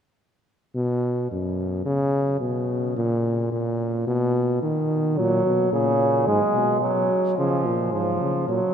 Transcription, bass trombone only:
0.75 B2
1.31 F#2
1.86 C#3
2.41 B2
2.96 A#2
3.52 A#2
4.07 B2
4.63 D#3
5.18 A#2
5.46 B2
5.72 A#2
6.27 G#2
6.55 B2
7.38 C#3
7.65 A#2
7.93 G#2
8.20 C#3
8.48 A#2

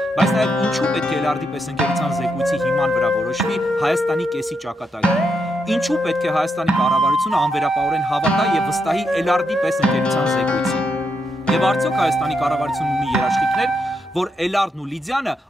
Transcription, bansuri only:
Already playing: C#5
0.24 C5
1.80 F5
1.88 F5
1.95 F5
2.04 F5
2.09 F5
2.16 F5
2.22 F5
2.39 C#5
2.59 C5
3.43 A#4
5.05 F5
5.68 C#5
5.89 C5
6.71 C6
7.30 A#5
7.51 G5
8.29 G5
8.88 F5
9.06 C#5
9.25 C5
9.46 C#5
9.86 C5
11.49 C5
11.90 G5
12.24 G5
12.32 F5
12.66 A#5
12.74 G5
13.06 A#5
13.14 G5

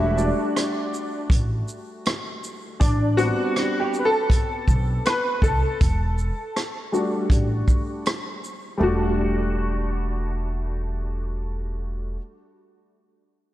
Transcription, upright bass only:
Already playing: E1
1.30 A1
2.81 A1
4.68 B1
5.42 C2
5.81 E1
7.30 A1
8.81 E1

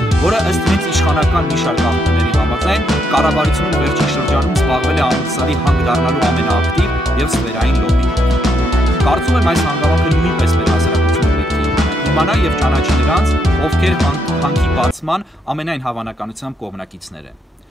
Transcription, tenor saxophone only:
Already playing: A4
0.12 G4
1.23 F#4
1.43 F#4
1.51 E4
1.78 G4
2.34 A4
2.89 B4
3.45 A4
3.72 F#4
4.00 A4
4.56 G4
5.67 F#4
5.95 E4
6.23 G4
6.78 F#4
7.62 E4
8.45 A4
9.00 G4
10.11 F#4
10.39 E4
10.67 G4
11.16 B4
11.23 A4
11.78 B4
12.34 A4
12.62 F#4
12.89 A4
13.45 G4
14.56 F#4
14.84 E4

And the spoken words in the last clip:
որը ըստ հենց իշխանական մի շարք աղբյուրների համաձայն կառավարությունում վերջին շրջանում զբաղվել է Ամուրսարի հանգ դառնալու ամենաակտիվ եւ ստվերային լոբինգով։ Կարծում եմ այս հանգամանքը նույնպես մեր հասարակությունը պետք է իմանա։ Իմանա եւ ճանաչի նրանց, ովքեր հանքի բացման ամենայն հավանականությամբ կողմնակիցներ են։